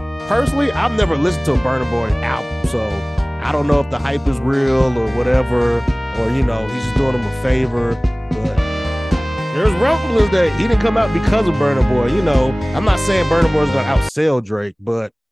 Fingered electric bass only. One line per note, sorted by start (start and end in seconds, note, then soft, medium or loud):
0.00 0.15 D#2 loud
0.34 0.45 D#2 medium
0.47 0.70 D#2 medium
0.74 0.97 D#2 medium
1.01 1.24 D#2 medium
1.28 1.51 D#2 medium
1.56 1.78 D#2 medium
1.83 2.05 D#2 medium
2.10 2.32 D#2 loud
2.51 2.62 D#2 medium
2.64 2.86 D#2 medium
2.90 3.13 D#2 medium
3.18 3.40 D#2 medium
3.45 3.67 D#2 medium
3.72 3.94 D#2 medium
3.99 4.21 D#2 medium
4.26 4.48 C2 medium
4.66 4.78 C2 medium
4.80 5.02 C2 medium
5.07 5.29 C2 medium
5.34 5.56 C2 loud
5.61 5.83 C2 medium
5.88 6.10 C2 medium
6.15 6.37 C2 medium
6.42 6.64 G#1 medium
6.82 6.94 G#1 medium
6.96 7.18 G#1 medium
7.23 7.45 G#1 medium
7.49 7.72 G#1 loud
7.77 7.99 G#1 medium
8.04 8.26 G#1 medium
8.31 8.53 G#1 medium
8.58 8.80 D#2 loud
8.85 9.07 D#2 medium
9.12 9.34 D#2 medium
9.38 9.60 D#3 medium
9.65 9.88 D#2 loud
9.92 10.14 D#2 medium
10.20 10.42 D#2 loud
10.46 10.68 G1 medium
10.73 10.95 G#1 loud
11.00 11.22 G#1 medium
11.27 11.49 G#1 medium
11.54 11.76 G#2 medium
11.81 12.03 G#1 loud
12.08 12.30 G#1 loud
12.35 12.57 G#1 loud
12.61 12.83 F1 medium
12.89 13.11 G1 loud
13.15 13.37 G1 loud
13.42 13.64 G1 loud
13.69 13.91 G2 loud
13.96 14.09 G1 loud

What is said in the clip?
Personally, I've never listened to a Burna Boy album, so I don't know if the hype is real or whatever, or you know, he's just doing him a favor. But there's rumblings that he didn't come out because of Burna Boy. You know, I'm not saying Burna Boy is going to outsell Drake, but